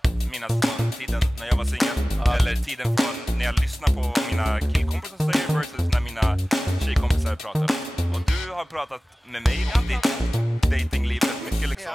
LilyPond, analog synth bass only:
\new Staff \with { instrumentName = "Analog synth bass" } { \clef bass \time 4/4 \key bes \minor \tempo 4 = 102 bes,,8 r16 bes,16 bes,16 bes,16 r16 bes,,16 r8 des,8 r16 des,16 aes,,16 a,,16 | bes,,8 r16 bes,16 r8 bes,,8 r8 des,8 r16 f,16 des,16 d,16 | ees,8 r16 ees16 ees16 ees16 r16 f,16 r8 ges,8 r16 ges,16 des,16 d,16 | ees,8 r16 ees16 r8 f,8 r2 |
bes,,8 bes,,8 r16 bes,,16 bes,8 ees,8 des,8 r8 a,,8 | }